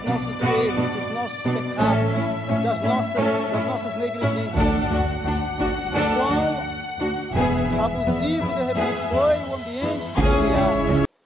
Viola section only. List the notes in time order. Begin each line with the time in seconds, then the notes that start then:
0.06 B3
0.40 B3
0.76 B3
1.45 B3
1.80 C#4
2.16 C#4
2.49 C#4
2.84 C#4
3.17 C#4
3.53 C#4
4.22 C#4
4.57 D4
4.93 D4
5.27 D4
5.60 D4
5.95 D4
6.30 D4
7.00 D4
7.36 B3
7.72 B3
8.07 B3
8.42 B3
8.77 B3
9.13 B3
9.84 B3
10.20 C#4
10.55 C#4
10.90 C#4